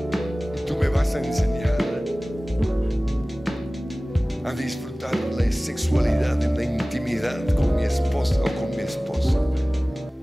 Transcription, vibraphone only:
0.96 1.22 E5 medium
1.23 1.37 F5 medium
1.37 1.63 E5 medium
1.64 1.78 D5 medium
1.79 2.05 A#4 medium
2.06 2.59 G#4 medium
7.48 7.62 D5 medium
7.62 7.88 D#5 medium
7.89 8.03 F5 medium
8.04 8.30 D#5 medium
8.31 9.25 C#5 medium

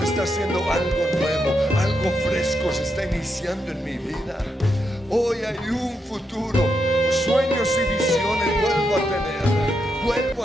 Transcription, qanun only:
0.02 0.16 G#4 medium
0.08 0.49 A#4 medium
0.16 1.38 G#4 medium
0.50 1.63 A#4 medium
0.73 1.53 C5 medium
1.21 2.16 D#5 medium
1.47 1.76 C#5 medium
1.70 3.61 C5 medium
6.54 7.34 C5 medium
7.28 7.57 C#5 medium
7.51 8.56 C5 medium
8.00 9.13 A#4 medium
8.46 9.02 G#4 medium
8.96 9.50 G4 medium
9.44 10.32 G#4 medium
9.68 10.32 A#4 medium
10.16 10.32 C5 medium

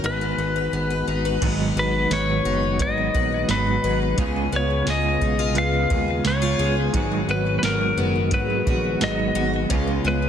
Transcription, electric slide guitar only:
0.06 1.05 B4 medium
1.79 2.14 B4 medium
2.13 2.82 C#5 loud
2.82 3.52 D#5 loud
3.51 3.98 B4 medium
4.56 4.90 C#5 medium
4.90 5.58 D#5 medium
5.58 6.28 F5 loud
6.27 6.74 C#5 medium
7.31 7.58 B4 medium
7.59 7.64 B4 medium
7.65 8.34 A#4 medium
8.34 8.98 B4 medium
9.04 9.50 D#5 loud
10.08 10.28 B4 medium

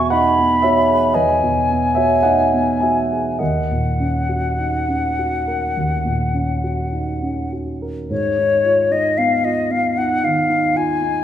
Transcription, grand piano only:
0.00 1.11 E2 soft
0.00 1.43 B2 soft
0.00 0.39 B3 soft
0.00 0.27 F#4 soft
0.00 1.15 B4 medium
0.00 0.62 E5 medium
0.00 0.11 G#5 medium
0.10 0.53 D#4 soft
0.10 0.59 D#5 medium
0.10 0.62 F#5 medium
0.39 0.79 B3 soft
0.62 1.05 F#4 soft
0.62 1.12 C#5 medium
0.62 1.15 E5 medium
0.90 1.31 G#4 soft
1.14 3.36 E2 soft
1.14 1.92 B4 soft
1.14 1.95 D#5 medium
1.43 1.86 B2 soft
1.70 2.13 B3 soft
1.95 2.42 F#4 soft
1.95 2.22 C#5 soft
1.95 2.23 E5 medium
2.23 2.70 D#4 soft
2.23 2.77 D#5 soft
2.23 2.81 F#5 medium
2.54 2.99 B3 soft
2.81 3.29 F#4 soft
2.81 3.36 E5 soft
2.81 3.39 G#5 medium
3.12 3.41 G#4 soft
3.39 5.72 D#2 soft
3.39 5.46 A#4 soft
3.39 7.52 D#5 soft
3.71 4.17 A#2 soft
4.00 4.47 C#4 soft
4.29 4.76 F#4 soft
4.59 5.06 D#4 soft
4.88 5.35 C#4 soft
5.19 5.65 F#4 soft
5.48 5.94 A#4 soft
5.77 8.07 D#2 soft
6.05 6.51 A#2 soft
6.34 6.81 C#4 soft
6.64 7.11 F#4 soft
6.92 7.40 D#4 soft
7.22 7.71 C#4 soft
7.53 7.99 F#4 soft
7.82 8.10 A#4 soft
8.10 10.20 G#2 soft
8.38 8.81 D#4 soft
8.65 9.08 F4 soft
8.91 9.34 D#4 soft
9.18 9.61 B3 soft
9.44 9.87 F4 soft
9.71 10.13 B3 soft
9.98 10.40 D#4 soft
10.24 10.66 D#3 soft
10.50 10.92 D#4 soft
10.76 11.18 F4 soft
11.02 11.24 D#4 soft

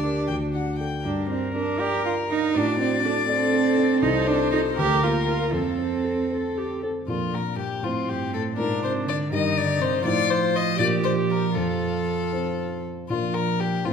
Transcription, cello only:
0.00 0.79 D4 medium
1.05 1.28 D4 medium
1.30 1.55 C4 medium
1.56 1.81 D4 medium
1.80 2.05 G4 medium
2.06 2.14 F4 medium
2.31 2.58 D#4 medium
2.57 2.80 D4 medium
2.80 3.03 C4 medium
3.04 3.28 D4 medium
3.29 4.04 C4 medium
4.02 4.28 D#4 medium
4.27 4.51 D4 medium
4.52 4.60 D#4 medium
4.78 5.05 G4 medium
5.03 5.27 F4 medium
5.27 5.54 F4 medium
5.53 6.83 C4 medium
7.06 7.31 F2 soft
7.32 7.40 A#2 soft
7.56 7.64 G2 soft
7.84 7.92 F2 soft
8.09 8.35 G2 soft
8.34 8.60 A2 medium
8.58 8.85 A#2 medium
8.84 9.08 C3 medium
9.06 9.33 D3 medium
9.32 9.56 D#3 medium
9.55 9.81 D3 medium
9.79 10.04 C3 medium
10.05 12.86 F3 medium
13.11 13.82 F3 soft
13.86 13.93 F3 medium

